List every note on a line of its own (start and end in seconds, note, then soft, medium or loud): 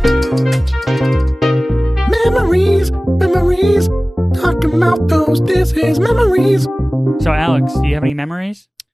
0.04 0.22 C2 loud
0.04 0.48 C4 medium
0.04 0.49 D#4 medium
0.04 0.49 G4 medium
0.04 0.23 A#4 loud
0.04 0.49 A#4 medium
0.32 0.61 C3 loud
0.45 0.55 C5 medium
0.60 0.77 C2 loud
0.73 0.82 A#4 medium
0.87 0.96 C3 loud
0.87 1.16 C4 medium
0.87 1.16 D#4 medium
0.87 1.16 G4 medium
0.87 1.17 A#4 medium
1.00 1.16 C3 loud
1.00 1.19 C5 medium
1.14 1.32 C2 loud
1.42 1.60 C3 loud
1.42 1.86 C4 medium
1.42 1.86 D#4 medium
1.42 1.86 G4 medium
1.42 1.86 A#4 medium
1.42 1.51 D#5 medium
1.70 1.98 A#1 loud
1.97 2.15 C2 loud
1.97 2.06 G4 medium
2.24 2.34 F1 loud
2.24 2.47 C4 medium
2.24 2.47 F4 medium
2.24 2.43 G4 loud
2.24 2.47 G4 medium
2.24 2.47 A4 medium
2.38 2.47 F1 medium
2.52 2.81 F2 medium
2.65 2.88 C4 medium
2.65 2.75 F4 medium
2.65 2.88 F4 medium
2.65 2.88 G4 medium
2.65 2.88 A4 medium
2.80 2.97 C2 medium
2.93 3.03 G4 medium
3.07 3.25 F2 loud
3.07 3.36 C4 medium
3.07 3.37 F4 medium
3.07 3.37 G4 medium
3.07 3.37 C5 medium
3.21 3.30 F4 medium
3.34 3.53 F1 loud
3.34 3.44 G4 medium
3.62 3.71 F2 loud
3.62 3.99 C4 medium
3.62 3.99 F4 medium
3.62 3.99 G4 medium
3.62 3.99 A4 medium
3.76 3.91 F2 loud
3.76 3.85 A4 medium
3.90 4.08 F1 medium
3.90 3.99 C5 medium
4.17 4.35 F2 loud
4.17 4.26 A4 medium
4.31 4.38 C4 medium
4.31 4.38 F4 medium
4.31 4.38 G4 medium
4.31 4.39 C5 medium
4.45 4.54 A#1 medium
4.45 4.67 A#3 medium
4.45 4.67 D4 medium
4.45 4.67 F4 medium
4.45 4.63 A#4 loud
4.45 4.67 A#4 medium
4.59 4.68 A#1 loud
4.73 4.90 A#2 medium
4.86 5.08 A#3 medium
4.86 5.08 D4 medium
4.86 5.08 F4 medium
4.86 5.08 A4 medium
4.86 4.95 C5 medium
5.00 5.18 F2 loud
5.13 5.23 A#4 medium
5.28 5.46 A#2 loud
5.28 5.57 A#3 medium
5.28 5.57 D4 medium
5.28 5.57 F4 medium
5.28 5.57 A#4 medium
5.41 5.59 C5 medium
5.55 5.73 A#1 loud
5.82 5.92 A#2 loud
5.82 6.19 A#3 medium
5.82 6.19 D4 medium
5.82 6.19 F4 medium
5.82 6.19 A#4 medium
5.82 5.91 D5 medium
5.96 6.05 A#2 medium
6.10 6.28 A#1 loud
6.10 6.19 C5 medium
6.37 6.64 C3 medium
6.37 6.92 C4 medium
6.37 6.93 D4 medium
6.37 6.93 D#4 medium
6.37 6.93 G4 medium
6.37 6.46 C5 medium
6.65 6.83 G4 loud
6.79 6.88 C2 loud
6.93 7.10 C3 loud
7.06 7.28 C4 medium
7.06 7.28 D4 medium
7.06 7.28 D#4 medium
7.06 7.15 F4 medium
7.06 7.28 G4 medium
7.20 7.38 G1 loud
7.33 7.43 G4 medium
7.47 7.65 C3 loud
7.47 7.77 C4 medium
7.47 7.77 D4 medium
7.47 7.77 D#4 medium
7.47 7.77 G4 medium
7.61 7.70 F4 medium
7.75 7.93 C2 loud
7.75 7.84 G4 medium
8.02 8.10 C3 loud
8.02 8.10 C4 medium
8.02 8.10 D4 medium
8.02 8.10 D#4 medium
8.02 8.10 G4 medium